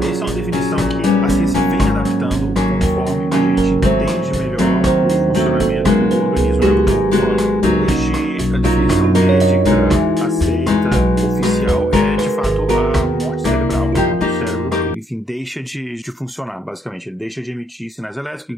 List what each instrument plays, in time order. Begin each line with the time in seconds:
Already playing: nylon-string guitar A#2 F#3 C#4 F4, tine electric piano F#3 C#4 F4 G#4
0.02 cross-stick, closed hi-hat
0.27 upright bass A#1, closed hi-hat
0.52 nylon-string guitar F#3 C#4 F4, kick, closed hi-hat
0.78 upright bass A#1, nylon-string guitar A#2, kick, cross-stick, closed hi-hat
1.04 nylon-string guitar G3 B3 C#4, closed hi-hat
1.28 upright bass A1, tine electric piano G3 B3 C#4, closed hi-hat
1.54 upright bass A1, nylon-string guitar F#3 A#3 C#4, kick, closed hi-hat
1.80 upright bass G#1, nylon-string guitar G#2, kick, cross-stick, closed hi-hat
2.04 tine electric piano F#3 A#3 C#4, closed hi-hat
2.30 upright bass G#1, closed hi-hat
2.56 nylon-string guitar F#3 A#3 C#4, kick, cross-stick, closed hi-hat
2.81 upright bass D#2, nylon-string guitar D#3, tine electric piano A#4, kick, closed hi-hat
3.06 tine electric piano C#4, closed hi-hat
3.31 nylon-string guitar F#3 A#3 C#4, tine electric piano F#3 A#3 C#4 F#4, cross-stick, closed hi-hat
3.57 upright bass G#1, tine electric piano A#4, kick, closed hi-hat
3.82 upright bass G#1, nylon-string guitar G#2 F#3 A3 C4, tine electric piano C5, kick, closed hi-hat
4.07 cross-stick, closed hi-hat
4.33 upright bass G#1, closed hi-hat
4.58 nylon-string guitar F#3 A3 C4, tine electric piano F#3 A3 C4, kick, closed hi-hat
4.84 upright bass D#2, nylon-string guitar D#3, tine electric piano C5, kick, cross-stick, closed hi-hat
5.06 tine electric piano D4, closed hi-hat
5.11 tine electric piano D#4
5.34 nylon-string guitar F#3 A3 C4, tine electric piano F#4, closed hi-hat
5.60 upright bass G#1, tine electric piano A4, kick, closed hi-hat
5.85 upright bass C#2, nylon-string guitar C#3 G#3 B3 F#4, tine electric piano F#3 B3 D#4 A#4, kick, cross-stick, closed hi-hat
6.11 tine electric piano B4, closed hi-hat
6.36 upright bass C#2, tine electric piano G#4, closed hi-hat
6.61 nylon-string guitar G#3 B3 F#4, tine electric piano G4, kick, cross-stick, closed hi-hat
6.87 upright bass G#1, nylon-string guitar G#2, tine electric piano F#4, kick, closed hi-hat
7.11 nylon-string guitar G#3 B3 F#4, closed hi-hat
7.38 cross-stick, closed hi-hat
7.63 upright bass C#2, nylon-string guitar F#3 A#3 D#4, kick, closed hi-hat
7.88 upright bass B1, nylon-string guitar B2, tine electric piano A#3 C#4 D#4, kick, closed hi-hat
8.14 cross-stick, closed hi-hat
8.38 upright bass B1, closed hi-hat
8.64 nylon-string guitar F#3 A#3 D#4, tine electric piano F4, kick, closed hi-hat
8.79 tine electric piano D4
8.89 upright bass F#2, nylon-string guitar F#2, tine electric piano D#4, kick, cross-stick, closed hi-hat
9.04 tine electric piano F#4
9.15 nylon-string guitar F#3 A#3 D#4, tine electric piano A#4, closed hi-hat
9.29 tine electric piano C#5
9.40 tine electric piano D#5, closed hi-hat
9.65 upright bass B1, nylon-string guitar G#3 B3 D#4, kick, closed hi-hat
9.89 upright bass E2, nylon-string guitar E3, tine electric piano G#3 D#4 F#4, kick, cross-stick, closed hi-hat
10.16 closed hi-hat
10.40 upright bass E2, closed hi-hat
10.66 nylon-string guitar G#3 B3 D#4, kick, cross-stick, closed hi-hat
10.91 upright bass B1, nylon-string guitar B2, tine electric piano G#3 D#4 F#4 B4, kick, closed hi-hat
11.17 tine electric piano D#4, closed hi-hat
11.43 nylon-string guitar G#3 B3 D#4, tine electric piano F#4, cross-stick, closed hi-hat
11.68 upright bass E2, tine electric piano B4, kick, closed hi-hat
11.92 upright bass G#1, nylon-string guitar G#3 B3 F#4 A#4, tine electric piano A#4, kick, closed hi-hat
12.18 tine electric piano B4, cross-stick, closed hi-hat
12.43 upright bass G#1, tine electric piano G#4, closed hi-hat
12.68 tine electric piano B3 F#4, nylon-string guitar B3 F#4 A#4, kick, closed hi-hat
12.94 upright bass D#2, nylon-string guitar D#3, kick, cross-stick, closed hi-hat
13.20 closed hi-hat
13.44 upright bass C2, tine electric piano A#3 D4 E4, nylon-string guitar A#3 D4 E4, closed hi-hat
13.70 upright bass C2, kick, closed hi-hat
13.92 upright bass F2, nylon-string guitar F3 A#3, tine electric piano F4 A#4 D#5, kick, cross-stick, closed hi-hat
13.97 nylon-string guitar D#4 G4, tine electric piano G5
14.21 upright bass F2, nylon-string guitar A#3 D#4 G4, closed hi-hat
14.46 closed hi-hat
14.71 nylon-string guitar A#3 D#4 G4, cross-stick, closed hi-hat